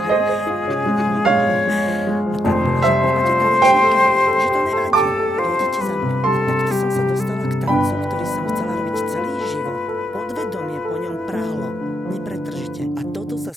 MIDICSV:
0, 0, Header, 1, 3, 480
1, 0, Start_track
1, 0, Tempo, 781250
1, 1500, Time_signature, 12, 3, 24, 8
1, 1984, Tempo, 827586
1, 2464, Tempo, 878477
1, 3424, Tempo, 904977
1, 3904, Tempo, 991736
1, 4864, Tempo, 958466
1, 7264, End_track
2, 0, Start_track
2, 0, Title_t, "Flute"
2, 0, Program_c, 0, 73
2, 0, Note_on_c, 0, 68, 73
2, 777, Note_on_c, 0, 73, 83
2, 786, Note_off_c, 0, 68, 0
2, 1341, Note_off_c, 0, 73, 0
2, 1509, Note_on_c, 0, 72, 94
2, 2938, Note_off_c, 0, 72, 0
2, 2947, Note_on_c, 0, 69, 74
2, 3191, Note_on_c, 0, 72, 77
2, 3199, Note_off_c, 0, 69, 0
2, 3421, Note_on_c, 0, 71, 70
2, 3429, Note_off_c, 0, 72, 0
2, 3652, Note_on_c, 0, 69, 67
2, 3660, Note_off_c, 0, 71, 0
2, 3900, Note_on_c, 0, 67, 67
2, 3908, Note_off_c, 0, 69, 0
2, 4137, Note_on_c, 0, 69, 61
2, 4144, Note_off_c, 0, 67, 0
2, 4373, Note_off_c, 0, 69, 0
2, 4376, Note_on_c, 0, 71, 68
2, 6889, Note_off_c, 0, 71, 0
2, 7264, End_track
3, 0, Start_track
3, 0, Title_t, "Grand piano"
3, 0, Program_c, 1, 0
3, 0, Control_c, 1, 64, 127
3, 0, Note_on_c, 1, 32, 57
3, 0, Note_on_c, 1, 44, 61
3, 0, Note_on_c, 1, 56, 38
3, 0, Note_on_c, 1, 61, 45
3, 0, Note_on_c, 1, 65, 48
3, 0, Note_on_c, 1, 68, 49
3, 0, Note_on_c, 1, 72, 53
3, 0, Note_on_c, 1, 73, 69
3, 0, Note_on_c, 1, 77, 95
3, 58, Note_on_c, 1, 75, 93
3, 62, Note_off_c, 1, 77, 0
3, 69, Note_off_c, 1, 68, 0
3, 69, Note_off_c, 1, 72, 0
3, 69, Note_on_c, 1, 68, 53
3, 69, Note_on_c, 1, 72, 73
3, 170, Note_off_c, 1, 72, 0
3, 179, Note_on_c, 1, 72, 51
3, 252, Note_off_c, 1, 68, 0
3, 298, Note_off_c, 1, 65, 0
3, 298, Note_on_c, 1, 65, 48
3, 366, Note_off_c, 1, 72, 0
3, 414, Note_off_c, 1, 61, 0
3, 414, Note_on_c, 1, 61, 52
3, 485, Note_off_c, 1, 65, 0
3, 529, Note_off_c, 1, 56, 0
3, 529, Note_on_c, 1, 56, 55
3, 604, Note_off_c, 1, 61, 0
3, 652, Note_on_c, 1, 53, 47
3, 724, Note_off_c, 1, 56, 0
3, 768, Note_on_c, 1, 77, 104
3, 773, Note_off_c, 1, 75, 0
3, 775, Note_on_c, 1, 56, 55
3, 776, Note_off_c, 1, 73, 0
3, 776, Note_on_c, 1, 73, 74
3, 849, Note_off_c, 1, 53, 0
3, 902, Note_on_c, 1, 53, 47
3, 973, Note_off_c, 1, 56, 0
3, 1028, Note_on_c, 1, 56, 53
3, 1096, Note_off_c, 1, 53, 0
3, 1143, Note_on_c, 1, 53, 48
3, 1218, Note_off_c, 1, 56, 0
3, 1272, Note_on_c, 1, 56, 55
3, 1334, Note_off_c, 1, 53, 0
3, 1388, Note_on_c, 1, 53, 53
3, 1457, Note_off_c, 1, 56, 0
3, 1475, Note_off_c, 1, 32, 0
3, 1476, Note_off_c, 1, 73, 0
3, 1477, Note_off_c, 1, 44, 0
3, 1497, Note_off_c, 1, 77, 0
3, 1502, Note_on_c, 1, 29, 76
3, 1503, Note_off_c, 1, 53, 0
3, 1507, Note_on_c, 1, 41, 78
3, 1509, Control_c, 1, 64, 0
3, 1592, Control_c, 1, 64, 127
3, 1620, Note_on_c, 1, 48, 49
3, 1735, Note_on_c, 1, 76, 102
3, 1743, Note_on_c, 1, 55, 53
3, 1743, Note_on_c, 1, 72, 69
3, 1814, Note_off_c, 1, 48, 0
3, 1859, Note_on_c, 1, 60, 56
3, 1937, Note_off_c, 1, 55, 0
3, 1987, Note_on_c, 1, 65, 61
3, 2053, Note_off_c, 1, 60, 0
3, 2105, Note_on_c, 1, 69, 51
3, 2173, Note_off_c, 1, 65, 0
3, 2198, Note_off_c, 1, 72, 0
3, 2211, Note_on_c, 1, 79, 117
3, 2217, Note_off_c, 1, 76, 0
3, 2217, Note_on_c, 1, 72, 77
3, 2218, Note_on_c, 1, 67, 67
3, 2293, Note_off_c, 1, 69, 0
3, 2333, Note_on_c, 1, 69, 52
3, 2414, Note_off_c, 1, 67, 0
3, 2464, Note_on_c, 1, 67, 64
3, 2534, Note_off_c, 1, 69, 0
3, 2580, Note_on_c, 1, 69, 56
3, 2660, Note_off_c, 1, 67, 0
3, 2705, Note_on_c, 1, 67, 63
3, 2782, Note_off_c, 1, 69, 0
3, 2830, Note_on_c, 1, 69, 57
3, 2905, Note_off_c, 1, 67, 0
3, 2933, Note_off_c, 1, 72, 0
3, 2942, Note_on_c, 1, 86, 103
3, 2950, Note_on_c, 1, 81, 84
3, 2951, Note_on_c, 1, 67, 57
3, 2952, Note_off_c, 1, 79, 0
3, 3025, Note_off_c, 1, 69, 0
3, 3074, Note_on_c, 1, 69, 57
3, 3142, Note_off_c, 1, 67, 0
3, 3184, Note_on_c, 1, 65, 51
3, 3260, Note_off_c, 1, 69, 0
3, 3305, Note_on_c, 1, 60, 52
3, 3374, Note_off_c, 1, 65, 0
3, 3423, Note_on_c, 1, 55, 48
3, 3493, Note_off_c, 1, 60, 0
3, 3536, Note_on_c, 1, 48, 49
3, 3611, Note_off_c, 1, 55, 0
3, 3635, Note_off_c, 1, 81, 0
3, 3649, Note_on_c, 1, 84, 82
3, 3652, Note_off_c, 1, 86, 0
3, 3656, Note_on_c, 1, 81, 59
3, 3658, Note_on_c, 1, 55, 52
3, 3730, Note_off_c, 1, 48, 0
3, 3773, Note_on_c, 1, 48, 44
3, 3854, Note_off_c, 1, 55, 0
3, 3899, Note_on_c, 1, 55, 47
3, 3970, Note_off_c, 1, 48, 0
3, 4019, Note_on_c, 1, 48, 43
3, 4087, Note_off_c, 1, 55, 0
3, 4131, Note_on_c, 1, 55, 49
3, 4208, Note_off_c, 1, 48, 0
3, 4252, Note_on_c, 1, 48, 44
3, 4326, Note_off_c, 1, 55, 0
3, 4357, Note_off_c, 1, 81, 0
3, 4360, Note_off_c, 1, 29, 0
3, 4362, Note_off_c, 1, 41, 0
3, 4367, Note_on_c, 1, 83, 85
3, 4368, Note_on_c, 1, 31, 56
3, 4370, Note_on_c, 1, 43, 60
3, 4374, Note_off_c, 1, 84, 0
3, 4374, Note_on_c, 1, 79, 65
3, 4376, Note_off_c, 1, 48, 0
3, 4390, Control_c, 1, 64, 0
3, 4499, Control_c, 1, 64, 127
3, 4499, Note_on_c, 1, 50, 38
3, 4616, Note_on_c, 1, 53, 42
3, 4695, Note_off_c, 1, 50, 0
3, 4740, Note_on_c, 1, 57, 40
3, 4813, Note_off_c, 1, 53, 0
3, 4855, Note_on_c, 1, 64, 46
3, 4935, Note_off_c, 1, 57, 0
3, 4980, Note_on_c, 1, 69, 44
3, 5054, Note_off_c, 1, 64, 0
3, 5094, Note_on_c, 1, 65, 45
3, 5175, Note_off_c, 1, 69, 0
3, 5215, Note_on_c, 1, 69, 44
3, 5291, Note_off_c, 1, 65, 0
3, 5335, Note_on_c, 1, 65, 49
3, 5411, Note_off_c, 1, 69, 0
3, 5455, Note_on_c, 1, 69, 47
3, 5532, Note_off_c, 1, 65, 0
3, 5579, Note_on_c, 1, 65, 40
3, 5653, Note_off_c, 1, 69, 0
3, 5699, Note_on_c, 1, 69, 46
3, 5775, Note_off_c, 1, 65, 0
3, 5820, Note_on_c, 1, 65, 46
3, 5895, Note_off_c, 1, 69, 0
3, 5938, Note_on_c, 1, 69, 45
3, 6015, Note_off_c, 1, 65, 0
3, 6060, Note_on_c, 1, 64, 42
3, 6133, Note_off_c, 1, 69, 0
3, 6177, Note_on_c, 1, 57, 40
3, 6253, Note_off_c, 1, 64, 0
3, 6295, Note_on_c, 1, 53, 43
3, 6372, Note_off_c, 1, 57, 0
3, 6419, Note_on_c, 1, 50, 38
3, 6491, Note_off_c, 1, 53, 0
3, 6541, Note_on_c, 1, 53, 45
3, 6614, Note_off_c, 1, 50, 0
3, 6670, Note_on_c, 1, 50, 37
3, 6737, Note_off_c, 1, 53, 0
3, 6787, Note_on_c, 1, 53, 39
3, 6864, Note_off_c, 1, 50, 0
3, 6912, Note_on_c, 1, 50, 36
3, 6985, Note_off_c, 1, 53, 0
3, 7012, Note_off_c, 1, 79, 0
3, 7028, Note_off_c, 1, 83, 0
3, 7035, Note_on_c, 1, 53, 41
3, 7108, Note_off_c, 1, 50, 0
3, 7154, Note_on_c, 1, 50, 37
3, 7222, Note_off_c, 1, 53, 0
3, 7240, Note_off_c, 1, 31, 0
3, 7241, Note_off_c, 1, 43, 0
3, 7264, Note_off_c, 1, 50, 0
3, 7264, End_track
0, 0, End_of_file